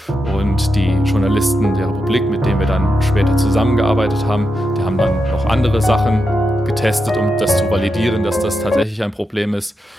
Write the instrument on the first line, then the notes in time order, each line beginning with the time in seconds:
grand piano
0.09 C#2
0.48 G#2
0.88 C#4
1.27 F4
1.64 G#4
2.03 F4
2.42 C#2
2.82 G#2
3.22 C#4
3.64 F4
4.07 G#4
4.56 F4
4.99 C#2 C#5
5.44 G#2
5.84 G#3 F#5
6.27 F4 F5
6.70 G#4
7.08 F4 D#5
7.48 F2 C#5
7.94 F3
8.32 G#3 C5
8.72 C#4 C#5